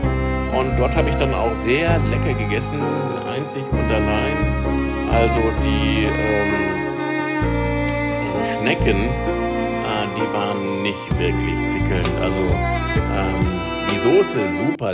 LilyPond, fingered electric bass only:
\new Staff \with { instrumentName = "Fingered electric bass" } { \clef bass \time 4/4 \key aes \major \tempo 4 = 65 c,8. c,16 c,4 aes,,4 r4 | \key des \lydian des,8. c,8. des,8 des,4. r8 | bes,,4. bes,,2 r8 | b,,8. a,,8. b,,8 b,,4. r8 | }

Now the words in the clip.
Und dort habe ich dann auch sehr lecker gegessen, einzig und allein. Also die ähm, äh, Schnecken, äh, die waren nicht wirklich prickelnd. Also ähm, die Soße super